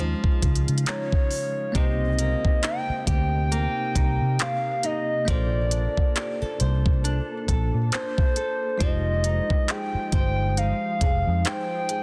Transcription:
Already playing: D#2 C#3 G#3 C4 C#4 D#4 F4 D#5
0.00 F3
0.24 kick
0.42 C#2, kick, closed hi-hat
0.55 closed hi-hat
0.68 C#3, closed hi-hat
0.78 closed hi-hat
0.86 D#4 C#5, clap, closed hi-hat
1.12 kick
1.31 open hi-hat
1.72 C2 C3 A#3 C4 D#4 G4 D#5, kick, closed hi-hat
1.77 C5
2.19 A#3, closed hi-hat
2.45 muted fingered electric bass stroke, kick
2.63 D#4 G5, clap, closed hi-hat
2.89 muted fingered electric bass stroke
3.07 D2 G4 G5, kick, closed hi-hat
3.52 A#3, closed hi-hat
3.95 C2 D#4, kick, closed hi-hat
4.21 C3
4.39 G4 F5, clap, closed hi-hat
4.83 D#4 D#5, closed hi-hat
5.25 A#1 A#3 D4 F4 A4 C5 D5, kick, closed hi-hat
5.30 C5
5.71 D4, closed hi-hat
5.97 muted fingered electric bass stroke, kick
6.16 G4, clap, closed hi-hat
6.42 A4, muted fingered electric bass stroke
6.60 C2 C5, closed hi-hat
6.86 kick
7.04 D4, closed hi-hat
7.48 A#1 A4, kick, closed hi-hat
7.74 A#2
7.92 C5, clap, closed hi-hat
8.18 kick
8.36 A4, closed hi-hat
8.78 F1 F3 G#3 D#4 F4 G4 C5, kick, closed hi-hat
8.82 C5 D#5
9.24 D#4, closed hi-hat
9.50 muted fingered electric bass stroke, kick
9.68 G#4 G5, clap, closed hi-hat
9.94 muted fingered electric bass stroke
10.12 G1 C5 G5, kick, closed hi-hat
10.57 D#4 F5, closed hi-hat
11.01 F1 G#4, kick, closed hi-hat
11.27 F2
11.45 C5 G5, clap, closed hi-hat
11.89 G#4, closed hi-hat

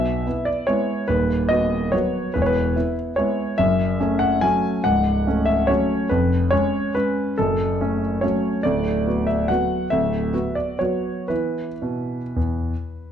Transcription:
Already playing: B1 B2 E5
0.27 B3 E4
0.45 D5
0.67 G#3 B3 E4 C#5
1.08 D#1 D#2 B4
1.49 B3 F#4 D#5
1.92 F#3 B3 F#4 C#5
2.34 E1 E2 B4
2.42 C#5
2.46 B4
2.76 B3 E4
3.16 G#3 B3 E4 C#5
3.58 F#1 F#2 E5
4.00 A3 C#4
4.19 F#5
4.41 F#3 A3 C#4 G#5
4.84 C#1 C#2 F#5
5.27 A3 C#4
5.45 E5
5.67 F#3 A3 C#4 C#5
6.09 F1 F2 B4
6.51 G#3 C#4 C#5
6.95 G#3 C#4 B4
7.38 F#1 F#2 A4
7.81 A3 C#4
8.21 F#3 A3 C#4 C#5
8.63 D1 D2 D5
9.07 B3 F#4
9.27 E5
9.48 F#3 B3 F#4 F#5
9.90 D1 D2 E5
10.33 B3 F#4
10.55 D5
10.79 F#3 B3 F#4 C#5
11.28 E3 B3 E4 B4
11.82 B2
12.36 E2

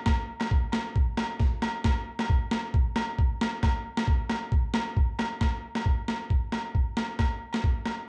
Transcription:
0.06 kick, snare, low agogo
0.40 snare, low agogo
0.51 kick
0.72 snare, low agogo
0.96 kick
1.17 snare, low agogo
1.40 kick, snare
1.62 snare, low agogo
1.84 kick, snare, low agogo
2.19 snare, low agogo
2.30 kick
2.51 snare, low agogo
2.74 kick
2.96 snare, low agogo
3.19 kick
3.41 snare, low agogo
3.63 kick, snare, low agogo
3.97 snare, low agogo
4.08 kick
4.29 snare, low agogo
4.52 kick
4.74 snare, low agogo
4.97 kick
5.19 snare, low agogo
5.41 kick, snare, low agogo
5.75 snare, low agogo
5.86 kick
6.08 snare, low agogo
6.30 kick
6.52 snare, low agogo
6.75 kick
6.97 snare, low agogo
7.19 kick, snare, low agogo
7.53 snare, low agogo
7.64 kick
7.86 snare, low agogo

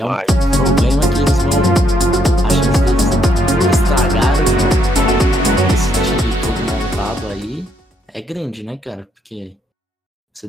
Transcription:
0.28 F#2 C#3 F#3 A3 C#4, kick, riser, shaker
0.41 shaker
0.53 F#1 C#4, open hi-hat, shaker
0.66 F#1 F#4, shaker
0.78 G#3, kick, shaker
0.90 F#3, shaker
1.02 F#1 F3 F#3 F4, open hi-hat, shaker
1.15 F#1, shaker
1.27 C#4, kick, shaker
1.39 F#1 F#4, shaker
1.51 F#1 G#3, open hi-hat, shaker
1.64 F#2 F#3, shaker
1.76 F#3, kick, shaker
1.89 shaker
2.00 F#1 C#4, open hi-hat, shaker
2.13 F#1 F#4, shaker
2.25 G#3, kick, shaker
2.38 F#3, shaker
2.50 F#1 C#3 F#3 C#4, open hi-hat, shaker
2.62 F#1, shaker
2.74 C#4, kick, shaker
2.87 F#4, shaker
2.99 F#1 G#3, open hi-hat, shaker
3.11 F#1 F#3, shaker
3.24 F3 F#3 F4, kick, shaker
3.36 F#1, shaker
3.48 F#1 C#4, open hi-hat, shaker
3.61 F#2 F#4, shaker
3.73 G#3, kick, shaker
3.85 F#3, shaker
3.97 F#1 F#3, open hi-hat, shaker
4.10 F#1, shaker
4.22 D3 F#3 B3 C#4 F#4, kick, shaker
4.34 F#4, shaker
4.46 F#1 G#3, open hi-hat, shaker
4.59 F#1 F#3, shaker
4.71 F#3, kick, shaker
4.84 shaker
4.96 F#1 A3 C#4 A4, open hi-hat, shaker
5.08 F#1 F#4, shaker
5.20 F#3 C#4 F#4, kick, shaker
5.33 F#1 F#4, shaker
5.45 F#1 G#3, open hi-hat, shaker
5.57 F#2 F#3, shaker
5.69 F#3, kick, shaker
5.82 shaker
5.94 F#1 A3 C#4 A4, open hi-hat, shaker
6.07 F#1 F#4, shaker
6.19 F#3 C#4 F#4, kick, shaker
6.31 F#4, shaker
6.43 F#1 G#3, kick, open hi-hat, shaker
6.56 F#1 F#3, shaker
6.68 F#3 C#4 F#4, kick, shaker
6.80 F#4, shaker
6.92 F#1 G#3, kick, open hi-hat, shaker
7.05 F#1 F#3, shaker
7.17 F#3 C#4 F#4, kick, shaker
7.29 F#1 F#4, kick, shaker
7.41 F#1 F#3 C#4 F#4, kick, open hi-hat, shaker
7.54 F#2 F#4, kick, shaker
7.66 F#3 C#4 F#4, kick, shaker
7.79 F#4, kick, shaker
7.91 F#2 F#3 C#4 F#4, kick, open hi-hat, shaker
8.03 C#2 F#4, kick, shaker

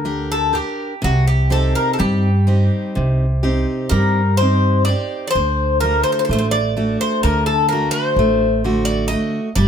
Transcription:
Already playing: D2 D3 A#4
0.05 D4 G4 A#4
0.32 A4
0.53 D4 G4 A#4
1.02 C2 C3 F#4
1.28 G4
1.50 C4 D#4 G4 A4
1.75 A#4
1.93 A4
1.99 G2 G3 G4
2.47 C4 D#4 G4
2.95 C2 C3
3.43 C4 D#4 G4
3.89 G2 G3 A#4
4.37 G4 C5
4.41 C4 D#4
4.85 C4 G4 D5
4.89 D#4
5.27 C5 D5
5.35 D2 D3
5.80 A3 D4 A#4
5.85 F#4
6.04 C5
6.12 C5
6.19 C5
6.25 C5
6.29 A1 A3 C5
6.39 C5
6.51 D5
6.77 A3 D4 F#4
7.01 C5
7.23 D2 D3 A#4
7.46 A4
7.69 A3 D4 A#4
7.73 F#4
7.91 C5
8.16 A1 A3
8.64 D3 A3 F#4
8.85 D5
9.08 A3 D#5
9.13 F#4
9.55 G1 G3 D5

